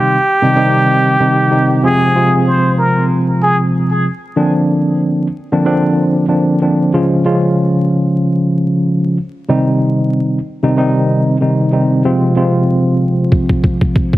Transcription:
0.00 0.16 C3 medium
0.00 0.16 D#3 medium
0.00 0.16 G3 medium
0.00 0.17 C4 medium
0.00 0.17 D#4 loud
0.00 1.79 G4 loud
0.41 0.54 C3 loud
0.41 0.54 D#3 medium
0.41 0.55 G3 medium
0.41 0.55 C4 medium
0.41 0.55 D#4 loud
0.55 1.15 C3 medium
0.55 1.15 D#3 medium
0.55 1.15 G3 medium
0.55 1.15 C4 medium
0.55 1.15 D#4 medium
1.19 1.49 C3 medium
1.19 1.49 D#3 medium
1.19 1.49 G3 medium
1.19 1.49 C4 medium
1.19 1.49 D#4 medium
1.51 1.80 C3 medium
1.51 1.81 D#3 medium
1.51 1.81 G3 medium
1.51 1.81 C4 medium
1.51 1.81 D#4 medium
1.83 2.13 C3 medium
1.83 2.13 F3 medium
1.83 2.13 G#3 medium
1.83 2.13 C4 medium
1.83 2.13 F4 loud
1.83 2.43 G#4 loud
2.15 4.06 C3 medium
2.15 4.06 F3 medium
2.15 4.06 G#3 medium
2.15 4.06 C4 medium
2.15 4.06 F4 loud
2.47 2.76 C5 medium
2.78 3.07 A#4 medium
3.43 3.58 G#4 medium
4.36 5.26 D3 medium
4.36 5.26 F3 medium
4.36 5.26 A#3 medium
4.36 5.26 C4 medium
4.36 5.26 D4 loud
5.52 5.64 D3 medium
5.52 5.64 F3 medium
5.52 5.64 A#3 medium
5.52 5.64 C4 medium
5.52 5.65 D4 loud
5.65 6.25 D3 medium
5.65 6.25 F3 medium
5.65 6.25 A#3 medium
5.65 6.25 C4 medium
5.65 6.25 D4 loud
6.28 6.59 D3 medium
6.28 6.59 F3 medium
6.28 6.59 A#3 medium
6.28 6.59 C4 medium
6.28 6.59 D4 medium
6.61 6.91 D3 medium
6.61 6.91 F3 medium
6.61 6.91 A#3 medium
6.61 6.91 C4 medium
6.61 6.92 D4 medium
6.93 7.23 C#3 medium
6.93 7.23 F3 medium
6.93 7.23 G#3 medium
6.93 7.23 C#4 medium
6.93 7.24 F4 loud
7.25 9.16 C#3 medium
7.25 9.16 F3 medium
7.25 9.16 G#3 medium
7.25 9.16 C#4 medium
7.25 9.17 F4 loud
9.48 10.38 C3 medium
9.48 10.38 D#3 medium
9.48 10.38 G3 medium
9.48 10.38 C4 medium
9.48 10.38 D#4 loud
10.63 10.76 C3 loud
10.63 10.76 D#3 medium
10.63 10.76 G3 medium
10.63 10.77 C4 medium
10.63 10.77 D#4 loud
10.77 11.36 C3 medium
10.77 11.36 D#3 medium
10.77 11.36 G3 medium
10.77 11.36 C4 medium
10.77 11.36 D#4 medium
11.41 11.70 C3 medium
11.41 11.70 D#3 medium
11.41 11.71 G3 medium
11.41 11.71 C4 medium
11.41 11.71 D#4 medium
11.72 12.02 C3 medium
11.72 12.02 D#3 medium
11.72 12.02 G3 medium
11.72 12.02 C4 medium
11.72 12.02 D#4 medium
12.05 12.34 C3 medium
12.05 12.34 F3 medium
12.05 12.34 G#3 medium
12.05 12.34 C4 medium
12.05 12.34 F4 loud
12.36 14.17 C3 medium
12.36 14.17 F3 medium
12.36 14.17 G#3 medium
12.36 14.17 C4 medium
12.36 14.17 F4 loud
13.32 kick medium
13.49 kick medium
13.64 kick medium
13.81 kick medium
13.96 kick medium
14.13 kick medium

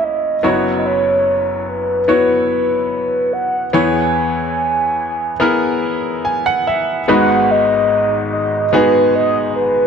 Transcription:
0.00 0.40 A#1 medium
0.00 0.40 A#2 soft
0.00 0.35 A#3 medium
0.00 0.35 C#4 medium
0.00 0.36 E4 medium
0.00 0.36 C#5 medium
0.04 0.78 D#5 medium
0.43 3.70 F#1 medium
0.43 3.70 F#2 medium
0.43 2.00 B3 medium
0.43 2.00 E4 medium
0.43 2.01 F#4 medium
0.43 2.01 C#5 medium
0.79 0.88 D#5 medium
0.86 1.68 C#5 medium
1.68 3.34 B4 medium
2.08 3.65 B3 medium
2.08 3.65 E4 medium
2.08 3.66 F#4 medium
2.08 3.66 C#5 medium
3.33 3.76 F#5 loud
3.73 7.05 E2 medium
3.73 7.04 E3 medium
3.73 5.32 B3 medium
3.73 5.32 E4 medium
3.73 5.32 G#4 medium
3.73 5.32 C#5 medium
3.73 6.25 G#5 medium
5.40 7.00 B3 medium
5.40 7.00 E4 medium
5.40 7.00 G#4 medium
5.40 7.01 A#4 medium
6.25 6.44 G#5 medium
6.46 6.65 F#5 medium
6.67 7.06 E5 medium
7.08 9.86 G#1 medium
7.08 9.86 G#2 medium
7.08 8.65 G#3 medium
7.08 8.65 B3 medium
7.08 8.65 D#4 medium
7.08 8.65 F#4 medium
7.08 8.65 B4 medium
7.08 7.52 F#5 loud
7.51 8.33 D#5 loud
8.33 8.77 D#5 medium
8.73 9.86 G#3 medium
8.73 9.86 B3 medium
8.73 9.86 D#4 medium
8.73 9.86 F#4 medium
8.73 9.86 G#4 medium
8.73 9.15 B4 loud
9.16 9.52 D#5 loud
9.56 9.86 B4 medium

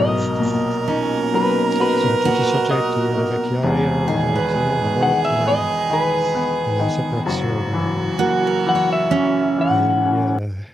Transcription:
0.00 3.57 B1 medium
0.00 3.57 B2 medium
0.00 3.64 A#4 loud
0.00 0.84 D#5 medium
0.40 2.20 A#2 medium
0.88 2.09 C#4 medium
0.88 2.67 D#4 medium
1.34 3.12 F#3 medium
1.34 1.67 B4 medium
1.67 1.77 A#4 medium
1.80 2.69 F#4 medium
1.80 2.67 B4 medium
2.25 3.58 A#2 medium
2.25 3.46 F#4 medium
2.71 3.59 F#4 medium
2.71 3.35 D#5 medium
3.18 3.61 A#3 medium
3.63 7.25 E1 medium
3.63 7.25 E2 medium
3.63 7.27 G#4 loud
4.07 4.99 D#3 medium
4.07 5.28 G#4 soft
4.35 5.54 B4 medium
4.54 6.33 G#3 medium
5.01 5.88 D#3 medium
5.01 5.22 F#5 loud
5.25 5.45 E5 loud
5.46 6.33 B3 medium
5.46 5.93 D#5 loud
5.90 6.78 D#3 medium
5.90 6.79 B4 medium
6.35 7.25 B3 medium
6.79 7.25 D#3 medium
7.26 10.39 F#1 medium
7.26 10.39 F#2 medium
7.26 10.39 F#4 medium
7.73 8.65 E3 medium
8.19 10.00 A#3 medium
8.19 9.41 F#4 medium
8.47 9.67 A#4 soft
8.66 9.57 E3 medium
8.66 8.91 F#5 medium
8.75 9.93 C#5 soft
8.93 9.61 E5 medium
9.11 10.34 C#4 medium
9.11 10.04 C#4 medium
9.58 10.39 E3 medium
9.58 10.39 F#5 medium
10.05 10.39 C#4 medium

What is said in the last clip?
um, siamo tutti soggetti alla vecchiaia, alla malattia, alla morte, alla separazione. E, uh,